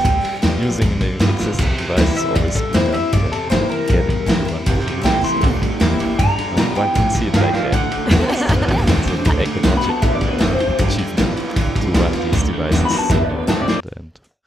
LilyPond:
<<
  \new Staff \with { instrumentName = "Clean electric guitar" } { \time 4/4 \key c \major \tempo 4 = 156 g''2~ g''8 r4. | r4. e''8 d''8 a'8 c''8 e''8 | d''8 a'8 c''8 bes'2~ bes'8~ | bes'8 r8 g''8 c'''8 r2 |
bes''4. g''4 r8 <b' g''>8 <d'' f''>8 | fis''2. r4 | r4 \tuplet 3/2 { r8 b''8 a''8 e''8 d''8 b'8 a'8 c''4 } | r1 |
r4 \tuplet 3/2 { r8 b''8 a''8 e''8 d''8 b'8 a'8 d''4 } | }
  \new Staff \with { instrumentName = "Steel-string acoustic guitar" } { \time 4/4 \key c \major << { r4 <g b f'>4 r4 <g b f'>8 <b f'>8 | r4 <e bes c' e'>8 e'8 r4 <e bes c' e'>8 <c' e'>8 | r4 <e bes c' e'>8 <c' e'>8 r4 <e bes c' e'>8 <c' e'>8 | r4 <e bes c' e'>8 <c' e'>8 r4 <e bes c' e'>8 <c' e'>8 |
r4 <g b f'>8 <b f'>8 r2 | r4 <d a c' fis'>8 <c' fis'>8 r4 <d a c' fis'>8 <c' fis'>8 | r4 <d a c' fis'>8 <c' fis'>8 r4 <d a c' fis'>8 <c' fis'>8 | r4 <g b f'>8 <b f'>8 r4 <g b f'>8 <b f'>8 |
r4 <d a c' fis'>8 <c' fis'>8 r4 <d a c' fis'>8 <c' fis'>8 | } \\ { g2 d2 | c2 g,2 | c2 g,2 | c2 g,2 |
g2 f4 e4 | d2 a,2 | d2 a,2 | g2 d2 |
d2 a,2 | } >> }
  \new Staff \with { instrumentName = "Clean electric guitar" } { \clef bass \time 4/4 \key c \major r1 | r1 | r1 | <c g>8 <c g>8 <c a>8 <c a>8 <c a>8 <c a>8 <c bes>8 <c bes>8 |
<g, d>8 <g, d>8 <g, e>8 <g, e>8 <g, e>8 <g, e>8 <g, f>8 <g, f>8 | <d a>8 <d a>8 <d b>8 <d b>8 <d b>8 <d b>8 <d c'>8 <d c'>8 | <d a>8 <d a>8 <d b>8 <d b>8 <d b>8 <d b>8 <d c'>8 <d c'>8 | <g, d>8 <g, d>8 <g, e>8 <g, e>8 <g, e>8 <g, e>8 <g, f>8 <g, f>8 |
<d a>8 <d a>8 <d b>8 <d b>8 <d b>8 <d b>8 <d c'>8 <d c'>8 | }
  \new Staff \with { instrumentName = "Upright bass" } { \clef bass \time 4/4 \key c \major d,8 r8 e,8 r8 f,8 r8 g,8 r8 | c,8 r8 d,8 r8 e,8 r8 f,8 r8 | g,8 r8 g,,8 r8 bes,,8 r8 a,,8 r8 | g,,8 r8 bes,,8 r8 c,8 r8 e,8 r8 |
g,8 r8 b,8 r8 a,8 r8 g,8 r8 | d,8 r8 e,8 r8 fis,8 r8 e,8 r8 | d,8 r8 c,8 r8 a,,8 r8 fis,,8 r8 | g,,8 r8 a,,8 r4. c,8 r8 |
d,8 r8 e,8 r8 fis,8 r8 a,8 r8 | }
  \new DrumStaff \with { instrumentName = "Drums" } \drummode { \time 4/4 <bd cymr>8 cymr8 <cymr sn>8 cymr8 <bd cymr>8 <bd cymr>8 <cymr sn>8 sn8 | <cymc bd cymr>8 cymr8 <cymr sn>8 cymr8 <bd cymr>8 <bd cymr>8 <cymr sn>8 cymr8 | <bd cymr>8 cymr8 <cymr sn>8 cymr8 <bd cymr>8 <bd cymr>8 <cymr sn>8 cymr8 | <bd cymr>8 cymr8 <cymr sn>8 cymr8 <bd cymr>8 <bd cymr>8 <cymr sn>8 cymr8 |
<bd cymr>8 cymr8 <cymr sn>8 cymr8 <bd cymr>8 <bd cymr>8 <cymr sn>8 sn8 | <bd cymr>8 cymr8 <cymr sn>8 cymr8 <bd cymr>8 <bd cymr>8 <cymr sn>8 cymr8 | <bd cymr>8 cymr8 <cymr sn>8 cymr8 <bd cymr>8 <bd cymr>8 <cymr sn>8 cymr8 | <bd cymr>8 cymr8 <cymr sn>8 cymr8 <bd cymr>8 <bd cymr>8 <cymr sn>8 cymr8 |
<bd sn>4 sn8 sn8 <bd sn>4 sn8 sn8 | }
>>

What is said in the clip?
using an existing device is always greener than getting a new one usually. So Yeah. one, one can see it like that. That's, uh, that's an ecological uh, achievement to run these devices so long and and